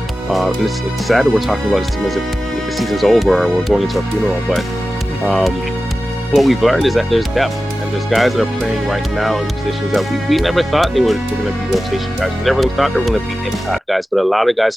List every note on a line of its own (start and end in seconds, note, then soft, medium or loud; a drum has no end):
0.00 0.11 C#3 medium
0.00 0.09 F#3 medium
0.00 1.79 F#3 medium
0.00 0.11 A#3 medium
0.00 0.11 C#4 medium
0.00 0.18 C#4 medium
0.00 0.10 F#4 medium
0.00 0.52 F#4 medium
0.00 0.10 A#4 loud
0.00 0.18 A#4 medium
0.00 0.11 C#5 medium
0.00 5.43 F#5 medium
0.09 1.86 B2 medium
0.09 1.39 B2 medium
0.09 0.94 F#3 loud
0.09 0.94 B3 medium
0.09 0.94 D#4 loud
0.09 0.94 F#4 loud
0.09 3.64 B4 medium
0.09 0.94 B4 loud
0.09 2.74 B4 medium
0.09 3.63 D#5 medium
0.09 2.74 B5 medium
0.09 3.64 D#6 medium
0.09 kick loud
0.09 ride medium
0.30 1.19 B3 medium
0.30 snare soft
0.53 0.97 D#4 medium
0.53 ride medium
0.75 2.53 B4 medium
0.98 1.83 F#3 medium
0.98 1.83 B3 medium
0.98 1.42 D#4 medium
0.98 1.84 D#4 medium
0.98 1.84 F#4 medium
0.98 1.84 G#4 medium
0.98 snare loud
0.98 ride medium
1.03 1.49 B3 medium
1.20 1.63 B3 medium
1.43 1.88 C#2 medium
1.43 1.93 C#4 loud
1.43 2.31 D#4 medium
1.43 ride medium
1.65 2.08 B3 medium
1.88 3.18 B1 loud
1.88 3.76 B2 medium
1.88 2.73 F#3 medium
1.88 2.73 B3 medium
1.88 2.74 D#4 medium
1.88 3.71 D#4 loud
1.88 2.74 F#4 medium
1.88 2.74 G#4 medium
1.88 kick medium
1.88 ride medium
2.10 2.98 B3 medium
2.32 2.76 D#4 medium
2.32 kick loud
2.32 ride medium
2.54 3.76 B4 medium
2.77 3.63 F#3 medium
2.77 3.63 B3 medium
2.77 3.21 D#4 medium
2.77 3.63 D#4 medium
2.77 3.63 F#4 medium
2.77 3.65 B4 medium
2.77 3.63 B4 medium
2.77 3.65 B5 medium
2.77 snare loud
2.77 ride medium
2.99 3.43 B3 medium
3.22 3.64 G#1 medium
3.22 3.76 D#4 medium
3.22 kick medium
3.22 ride medium
3.44 3.76 B3 medium
3.66 4.97 A#1 loud
3.66 4.98 A#2 medium
3.66 4.53 F#3 medium
3.66 5.45 A#3 medium
3.66 4.53 A#3 medium
3.66 5.47 A#3 medium
3.66 4.53 C#4 medium
3.66 4.53 F#4 medium
3.66 7.22 A#4 medium
3.66 4.53 A#4 loud
3.66 13.78 C#5 medium
3.66 7.22 A#5 loud
3.66 13.78 C#6 medium
3.66 kick loud
3.66 ride medium
3.89 4.79 C#4 medium
3.89 snare soft
4.11 4.56 F#4 medium
4.11 ride medium
4.34 6.12 A#4 medium
4.56 5.42 F#3 medium
4.56 5.42 A#3 medium
4.56 5.42 C#4 medium
4.56 5.00 F#4 medium
4.56 5.42 F#4 medium
4.56 5.42 A#4 medium
4.56 snare loud
4.56 ride medium
4.80 5.24 C#4 medium
5.01 5.43 G#1 loud
5.01 5.90 F#4 medium
5.01 kick medium
5.01 ride medium
5.24 5.68 C#4 medium
5.46 6.77 A#1 loud
5.46 6.31 F#3 medium
5.46 7.34 A#3 medium
5.46 6.32 A#3 medium
5.46 6.32 C#4 medium
5.46 6.32 F#4 medium
5.46 6.32 A#4 loud
5.46 10.79 F#5 medium
5.46 kick medium
5.46 ride medium
5.69 6.58 C#4 medium
5.91 6.34 F#4 medium
5.91 kick medium
5.91 ride medium
6.13 7.34 A#4 medium
6.35 7.21 F#3 medium
6.35 7.21 A#3 medium
6.35 7.21 C#4 medium
6.35 6.79 F#4 medium
6.35 7.22 F#4 medium
6.35 7.21 A#4 medium
6.35 6.78 C#5 medium
6.35 snare loud
6.35 ride medium
6.58 7.03 C#4 medium
6.80 7.22 F#1 medium
6.80 7.34 F#4 medium
6.80 7.23 G#5 medium
6.80 ride medium
7.03 7.47 C#4 medium
7.25 8.56 G#1 loud
7.25 9.02 G#2 medium
7.25 8.56 G#2 medium
7.25 8.11 G#3 loud
7.25 8.11 C#4 loud
7.25 8.11 E4 loud
7.25 8.11 G#4 loud
7.25 10.80 G#4 medium
7.25 8.11 C#5 loud
7.25 10.80 G#5 medium
7.25 kick loud
7.25 ride medium
7.47 8.37 C#4 medium
7.47 snare soft
7.70 8.14 E4 medium
7.70 ride medium
7.92 9.70 G#4 medium
8.15 9.00 G#3 medium
8.15 8.64 B3 medium
8.15 9.00 C#4 medium
8.15 8.60 E4 medium
8.15 9.00 E4 medium
8.15 9.00 G#4 medium
8.15 9.01 C#5 medium
8.15 snare loud
8.15 ride medium
8.37 8.81 C#4 medium
8.59 9.01 A#1 medium
8.59 9.08 C#4 loud
8.59 ride medium
8.82 9.26 C#4 medium
9.04 10.35 G#1 loud
9.04 10.92 G#2 medium
9.04 9.90 E3 medium
9.04 9.90 G#3 medium
9.04 9.90 C#4 medium
9.04 9.44 D#4 loud
9.04 9.90 G#4 medium
9.04 9.90 C#5 medium
9.04 kick medium
9.04 ride medium
9.26 10.15 C#4 medium
9.44 9.54 D#4 medium
9.50 10.85 C#4 loud
9.50 9.92 E4 medium
9.50 kick medium
9.50 ride medium
9.71 10.92 G#4 medium
9.93 10.79 G#3 medium
9.93 10.79 C#4 medium
9.93 10.36 E4 medium
9.93 10.79 E4 medium
9.93 10.79 G#4 medium
9.93 10.80 C#5 medium
9.93 snare loud
9.93 ride medium
10.15 10.60 C#4 medium
10.38 10.80 E1 medium
10.38 10.92 E4 medium
10.38 kick medium
10.38 ride medium
10.60 11.05 C#4 medium
10.83 12.14 F#1 loud
10.83 12.14 C#3 medium
10.83 12.62 F#3 medium
10.83 11.68 B3 medium
10.83 11.69 C#4 medium
10.83 12.61 F#4 medium
10.83 12.59 F#4 medium
10.83 11.69 F#4 medium
10.83 11.69 B4 medium
10.83 11.69 C#5 loud
10.83 12.59 F#5 medium
10.83 13.78 F#5 medium
10.83 kick loud
10.83 ride medium
10.87 11.55 B3 loud
11.05 11.94 C#4 medium
11.05 snare soft
11.28 11.72 F#4 medium
11.28 ride medium
11.54 12.19 A#3 medium
11.73 12.58 B2 medium
11.73 12.58 C#4 medium
11.73 12.17 F#4 medium
11.73 12.58 F#4 medium
11.73 12.59 C#5 medium
11.73 12.59 E5 medium
11.73 snare loud
11.73 ride medium
11.95 12.39 C#4 medium
12.17 12.63 E1 medium
12.17 12.68 G#3 medium
12.17 13.07 F#4 medium
12.17 ride medium
12.39 12.71 C#4 medium
12.62 13.78 F#1 loud
12.62 13.78 C#3 medium
12.62 13.78 F#3 medium
12.62 13.48 A#3 medium
12.62 13.48 C#4 medium
12.62 13.48 F#4 medium
12.62 13.78 A#4 medium
12.62 13.48 A#4 medium
12.62 13.48 C#5 medium
12.62 13.78 A#5 medium
12.62 kick medium
12.62 ride medium
12.66 13.78 A#3 medium
12.85 13.74 C#4 medium
13.07 13.52 F#4 medium
13.07 kick medium
13.07 ride medium
13.30 13.78 A#4 medium
13.51 13.78 G#3 medium
13.51 13.78 A#3 medium
13.51 13.78 C#4 medium
13.51 13.78 F#4 medium
13.51 13.78 A#4 medium
13.51 13.78 E5 medium
13.51 snare loud
13.51 ride medium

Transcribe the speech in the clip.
uh, and it's it's sad that we're talking about this team as if the season's over or we're going into a funeral, but um, what we've learned is that there's depth and there's guys that are playing right now in positions that we, we never thought they would were going to be rotation guys. We never thought they were going to be impact guys, but a lot of guys